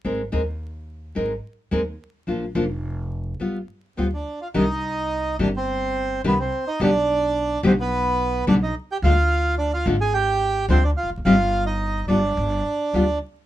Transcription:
<<
  \new Staff \with { instrumentName = "Bandoneon" } { \time 4/4 \key g \phrygian \tempo 4 = 107 r1 | r2. <c' c''>16 <d' d''>8 <f' f''>16 | \key c \minor <ees' ees''>4. <d' d''>16 <c' c''>4~ <c' c''>16 <b b'>16 <c' c''>8 <ees' ees''>16 | <d' d''>4. <c' c''>16 <b b'>4~ <b b'>16 <d' d''>16 <ees' ees''>8 <g' g''>16 |
<f' f''>4 <d' d''>16 <f' f''>8 <aes' aes''>16 <g' g''>4 <c' c''>16 <d' d''>16 <f' f''>8 | <f' f''>8. <ees' ees''>8. <d' d''>2 r8 | }
  \new Staff \with { instrumentName = "Nylon-string guitar" } { \time 4/4 \key g \phrygian <aes c' ees' bes'>8 <aes c' ees' bes'>8 r4 <aes c' ees' bes'>8 r8 <aes c' ees' bes'>8 r8 | <f bes d' f'>8 <f bes d' f'>8 r4 <g b f'>8 r8 <g b f'>8 r8 | \key c \minor <c ees g d' g'>8 r4 <c ees g d' g'>8 r4 <c ees g d' g'>8 r8 | <b, d g b g'>8 r4 <b, d g b g'>8 r4 <b, d g b g'>8 r8 |
<d aes d' f'>8 r4 <d aes d' f'>8 r4 <d aes d' f'>8 r8 | <c g c' ees' g'>8 r4 <g b f'>8 r4 <g b f'>8 r8 | }
  \new Staff \with { instrumentName = "Upright bass" } { \clef bass \time 4/4 \key g \phrygian aes,,16. r32 ees,4~ ees,16. r32 aes,,16. r8 r32 ees,16. r8 r32 | bes,,16. r32 f,,4~ f,,16. r32 g,,16. r8 r32 d,16. r8 r32 | \key c \minor c,4~ c,16. r32 g,,4~ g,,16. r32 c,16. r8 r32 | b,,4~ b,,16. r32 b,,4~ b,,16. r32 b,,16. r8 r32 |
d,4~ d,16. r32 aes,,4~ aes,,16. r32 d,16. r16 e,,32 f,,32 fis,,32 | g,,4~ g,,16. r32 g,,16. r32 g,,16. r8 r32 d,16. r8 r32 | }
>>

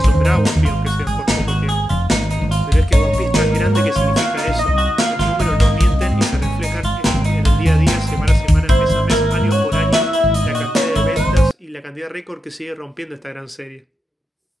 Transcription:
<<
  \new Staff \with { instrumentName = "Analog synth lead" } { \time 7/4 \key aes \mixolydian \tempo 4 = 146 c''4 r1. | des''4 bes'4 des''4 f''4 ees''4 \tuplet 3/2 { f''4~ f''16 f''16 } ees''4~ | ees''4 r1. | c''4 bes'4 des''4 fes''4 ees''4 des''4 c''4 | }
  \new Staff \with { instrumentName = "Clean electric guitar" } { \time 7/4 \key aes \mixolydian des'8 ees'4 f'8 ges'8 aes'8 ees'8 ges'8 aes'8 f'8 ees'8 ees'8 f'4 | ees'4 ees'4 ges'8 f'8 ges'8 ees'4 ges'4 f'8 ees'8 bes8~ | bes8 c'4 des'8 ees'8 f'8 c'8 ees'8 f'8 des'8 c'8 c'8 ees'4 | fes'4 fes'4 ges'8 fes'8 ges'8 fes'4 ges'4 fes'8 ees'8 des'8 | }
  \new Staff \with { instrumentName = "Fretless electric bass" } { \clef bass \time 7/4 \key aes \mixolydian aes,,16 ees,8 aes,16 r16 ees,16 aes,,4 aes,,16 r16 aes,,16 aes,,4~ aes,,16 f,,8 aes,,8. aes,,8 r16 f,,16 r16 | aes,,8 bes,,8 aes,,8. aes,8 r16 aes,,8 r8. bes,,8 c,8 r8. aes,,16 r16 aes,,16 aes,,8. | aes,,16 c,8 aes,16 r16 c,16 aes,,4 aes,,16 r16 aes,,16 aes,,4~ aes,,16 ees,8 aes,,8. aes,,8 r16 ees,16 r16 | aes,,8 aes,,8 aes,,8. aes,8 r16 aes,,8 r8. aes,,8 bes,8 r8. aes,,16 r16 aes,,16 aes,,8. | }
  \new DrumStaff \with { instrumentName = "Drums" } \drummode { \time 7/4 <hh bd>8 hh8 <hh sn>8 hh8 hh8 hh8 <hh sn>8 hh8 hh8 hh8 <hh sn>8 hh8 hh8 <hh bd>8 | <hh bd>8 hh8 <hh sn>8 hh8 hh8 hh8 <hh sn>8 <hh sn>8 hh8 hh8 <hh sn>8 <hh sn>8 hh8 <hh bd sn>8 | <hh bd>8 hh8 <hh sn>8 hh8 hh8 hh8 <hh sn>8 hh8 <hh bd>8 hh8 <hh sn>8 hh8 <hh bd>8 <hh bd>8 | <hh bd>8 hh8 <hh sn>8 hh8 hh8 hh8 <hh sn>8 hh8 hh8 hh8 <hh sn>8 hh8 hh8 <hh bd>8 | }
>>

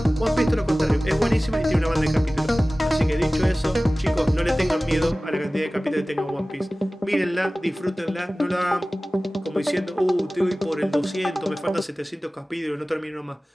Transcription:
<<
  \new Staff \with { instrumentName = "Synth arpeggio sound" } { \clef bass \time 4/4 \key c \dorian \tempo 4 = 142 ees16 r16 ees'16 ees'16 ees16 r16 ees16 ees16 ees16 r16 ees16 bes16 ees16 r16 ees'16 ees'16 | ees16 r16 ees16 ees16 ees16 r16 ees16 bes16 ees16 r16 ees'16 ees'16 ees16 r16 ees16 ees16 | ees16 r16 ees16 bes16 ees16 r16 ees'16 ees'16 ees16 r16 c'16 ges16 ees'16 r16 ees16 f16 | g16 r16 g16 g16 g16 r16 g16 d'16 g16 r16 g'16 g'16 g16 r16 g16 g16 |
g16 r16 g16 d'16 g16 r16 g'16 g'16 g16 r16 g16 g16 g16 r16 g16 d'16 | g16 r16 g'16 g'16 g16 r16 g16 g16 g16 r16 g16 d'16 g16 r16 g'16 g'16 | g16 r16 g16 g16 g16 r16 g16 d'16 g16 r16 g'16 g'16 g16 r16 g16 g16 | }
  \new Staff \with { instrumentName = "Sub bass" } { \clef bass \time 4/4 \key c \dorian r16 ees,,16 ees,,16 ees,,16 r16 ees,,16 r16 ees,,16 r16 ees,,16 ees,,16 ees,,16 r16 ees,,16 ees,,16 ees,,16 | r16 ees,,16 ees,,16 ees,,16 r16 ees,,16 r16 ees,,16 r16 ees,,16 ees,,16 ees,,16 r16 ees,,16 ees,,16 ees,,16 | r16 ees,,16 ees,,16 ees,,16 r16 ees,,16 r16 ees,,16 r16 ees,,16 ees,,16 ees,,16 r16 ees,,16 ees,,16 ees,,16 | r1 |
r1 | r1 | r1 | }
  \new DrumStaff \with { instrumentName = "Drums" } \drummode { \time 4/4 <hh bd tamb>16 <hh tamb>16 hho16 <hh tamb>16 <hh bd>16 <hh tamb>16 hho16 <hh tamb>16 <hh bd tamb>16 <hh tamb>16 hho16 <hh tamb>16 <hh bd>16 <hh tamb>16 hho16 <hh tamb>16 | <hh bd>16 <hh tamb>16 hho16 <hh tamb>16 <hh bd tamb>16 <hh tamb>16 hho16 <hh tamb>16 <hh bd>16 <hh tamb>16 hho16 <hh tamb>16 <hh bd>16 <hh tamb>16 hho16 <hh tamb>16 | <hh bd>16 <hh tamb>16 hho16 <hh tamb>16 <hh bd>16 <hh tamb>16 <hho bd>16 <hh tamb>16 <hh bd tamb>16 <hh tamb>16 hho16 <hh tamb>16 <hh tamb>16 <hh tamb>16 hho16 <hh tamb>16 | <cymc hh>16 hh8 hh16 hh16 hh8 hh16 hh16 hh8 hh16 hh16 hh8 hh16 |
hh16 hh8 hh16 hh16 hh8 hh16 hh16 hh8 hh16 hh16 hh8 hh16 | hh16 hh8 hh16 hh16 hh8 hh16 hh16 hh8 hh16 hh16 hh8 hh16 | hh16 hh8 hh16 hh16 hh8 hh16 hh16 hh8 hh16 hh16 hh8 hh16 | }
>>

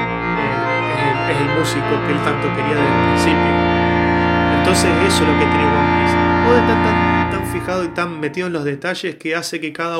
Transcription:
\new Staff \with { instrumentName = "Pipe organ" } { \time 4/4 \key bes \major \tempo 4 = 78 << { bes,16 f16 a16 f'16 c''16 ees''16 a'16 f''16 a'16 c''16 f'16 a16 f16 a16 f16 a16 | <bes,, f, f bes d' f'>1~ | <bes,, f, f bes d' f'>1 | } \\ { bes,,1 | r1 | r1 | } >> }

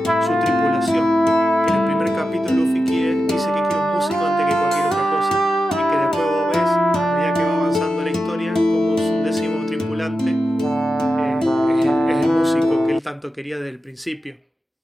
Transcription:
<<
  \new Staff \with { instrumentName = "Steel-string acoustic guitar" } { \time 4/4 \key a \minor \tempo 4 = 74 <a, g c' a'>8 c'8 e'8 a'8 g8 e'8 c'8 a'8 | g8 d'8 g'8 a'16 b'16 d'8 g'8 d'8 b'8 | f8 d'8 e'8 a'8 a8 e'8 d'8 a'8 | a,8 c'8 a'8 c'8 e'8 c'8 e'8 a'8 | }
  \new Staff \with { instrumentName = "Trombone" } { \time 4/4 \key a \minor e'16 f'8. e'2 r4 | d'4 f'4 g'4 e'8 d'8 | e'8 d'4 r2 r8 | r4 d4 c8 d8 e8 c8 | }
>>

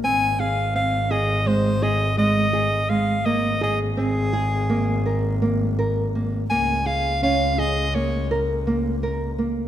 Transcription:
<<
  \new Staff \with { instrumentName = "Soprano saxophone" } { \time 9/8 \key aes \mixolydian \tempo 4. = 56 aes''8 f''8 f''8 ees''8 c''8 ees''8 ees''4 f''8 | ees''8 ees''8 aes'2 r4. | aes''8 f''8 f''8 ees''8 des''8 r2 | }
  \new Staff \with { instrumentName = "Nylon-string guitar" } { \time 9/8 \key aes \mixolydian c'8 aes'8 c'8 aes'8 aes8 aes'8 aes8 aes'8 aes8 | bes8 aes'8 c'8 aes'8 bes8 bes'8 bes8 bes'8 bes8 | bes8 aes'8 des'8 aes'8 bes8 bes'8 bes8 bes'8 bes8 | }
  \new Staff \with { instrumentName = "Double bass" } { \clef bass \time 9/8 \key aes \mixolydian aes,,1~ aes,,8 | aes,,1~ aes,,8 | des,1~ des,8 | }
>>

